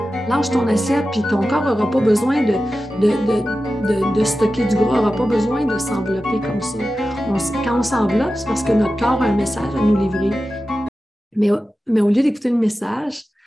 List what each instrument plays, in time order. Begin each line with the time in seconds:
Already playing: double bass F#2, marimba G#5
0.12 cello C4, french horn A#4, vibraphone A#4, marimba F#5, flute F#5
0.31 cello A#3, vibraphone C4, french horn A#4, marimba F#5
0.49 cello C4, french horn A#4, marimba C#5
0.68 cello F#3, vibraphone C#4, french horn A#4, marimba C5
0.86 cello C4, french horn A#4, vibraphone A#4, marimba G#5, flute G#5
1.05 french horn A#4, marimba F#5, flute C#6
1.23 vibraphone C4, french horn A#4, marimba C#5, flute F#6
1.41 cello A#3, french horn A#4, marimba C5, vibraphone C5, flute F#5
1.60 french horn A#4, marimba C#5, flute F#6
1.79 cello A#3, vibraphone C4, french horn A#4, marimba F#5, flute C6
1.97 cello C3, vibraphone G#4, french horn A#4, marimba C#5
2.16 cello A#3, french horn A#4, marimba G#5, flute C6
2.34 cello C4, vibraphone A#4, marimba F#5, flute F#5
2.53 double bass B1, cello B3, vibraphone C#4, french horn A4, marimba F#5
2.72 cello C#4, french horn A4, marimba D5
2.90 cello F#3, vibraphone D4, french horn A4, marimba C#5
3.09 cello C#4, french horn A4, vibraphone B4, marimba A5, flute A5
3.27 french horn A4, marimba F#5, flute D6
3.46 vibraphone C#4, french horn A4, marimba D5, flute F#6
3.64 cello B3, french horn A4, marimba C#5, vibraphone C#5, flute F#5
3.83 french horn A4, marimba D5, flute F#6
4.01 cello B3, vibraphone C#4, french horn A4, marimba F#5, flute C#6
4.20 cello C#3, french horn A4, vibraphone A4, marimba D5
4.38 cello B3, french horn A4, marimba A5, flute C#6
4.57 cello C#4, french horn A4, vibraphone B4, flute F#5, marimba F#5
4.75 cello B3, vibraphone C#4, french horn A4, marimba F#5
4.94 cello C#4, french horn A4, marimba D5
5.13 cello F#3, vibraphone D4, french horn A4, marimba C#5
5.31 cello C#4, french horn A4, vibraphone B4, marimba A5, flute A5
5.49 french horn A4, marimba F#5, flute D6
5.67 vibraphone C#4, french horn A4, marimba D5, flute F#6
5.86 cello B3, french horn A4, vibraphone C#5, marimba C#5, flute F#5
6.05 french horn A4, marimba D5, flute F#6
6.23 cello B3, vibraphone C#4, french horn A4, marimba F#5, flute C#6
6.42 cello C#3, french horn A4, vibraphone A4, marimba D5
6.60 cello B3, french horn A4, marimba A5, flute C#6
6.79 cello C#4, vibraphone B4, flute F#5, marimba F#5
6.97 double bass C#2, cello C4, vibraphone C4, french horn E4, marimba G#5
7.16 cello C#4, french horn E4, marimba E5
7.35 cello E3, vibraphone C#4, french horn E4, marimba C#5
7.53 cello C#4, french horn E4, vibraphone C5, flute G#5, marimba C6
7.72 french horn E4, marimba G#5, flute E6
7.90 vibraphone C4, french horn E4, marimba E5, flute G#6
8.09 cello C4, french horn E4, vibraphone C#5, marimba C#5, flute E5
8.28 french horn E4, marimba E5, flute G#6
8.45 vibraphone C4, cello C4, french horn E4, marimba G#5, flute C#6
8.64 cello C3, french horn E4, vibraphone G#4, marimba E5
8.83 french horn E4, marimba C6, flute C#6
9.01 cello C#4, french horn E4, vibraphone C5, marimba G#5
9.20 vibraphone C4, cello C4, french horn E4, marimba G#5
9.39 cello C#4, french horn E4, marimba E5
9.57 cello E3, vibraphone C#4, french horn E4, marimba C#5
9.75 cello C#4, french horn E4, vibraphone C5, flute G#5, marimba C6
9.94 french horn E4, marimba G#5, flute E6
10.12 vibraphone C4, french horn E4, marimba E5, flute G#6
10.31 cello C4, french horn E4, vibraphone C#5, marimba C#5, flute E5
10.50 french horn E4, marimba E5, flute G#6
10.68 cello C4, vibraphone C4, french horn E4, marimba G#5, flute C#6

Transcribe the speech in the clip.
Lâche ton assiette, puis ton corps n'aura pas besoin de, de, stocker du gras, n'aura pas besoin de s'envelopper comme ça. quand on s'enveloppe, c'est parce que notre corps a un message à nous livrer. Mais, au lieu d'écouter le message,